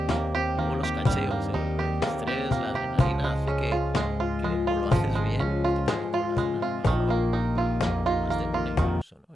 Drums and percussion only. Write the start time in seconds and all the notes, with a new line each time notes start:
0.09 cajon slap, snare
0.57 cajon slap
1.05 cajon bass, kick
1.29 cajon slap
2.02 snare, cajon slap
2.51 cajon bass
2.99 cajon bass, kick
3.95 cajon slap, snare
4.43 cajon slap
4.91 cajon bass, kick
5.15 cajon slap
5.39 cajon slap
5.88 cajon slap, snare
6.37 cajon bass
6.85 cajon bass, kick, cajon slap
7.57 cajon slap
7.81 cajon slap, snare
8.29 cajon slap
8.53 cajon slap
8.77 cajon bass, kick, cajon slap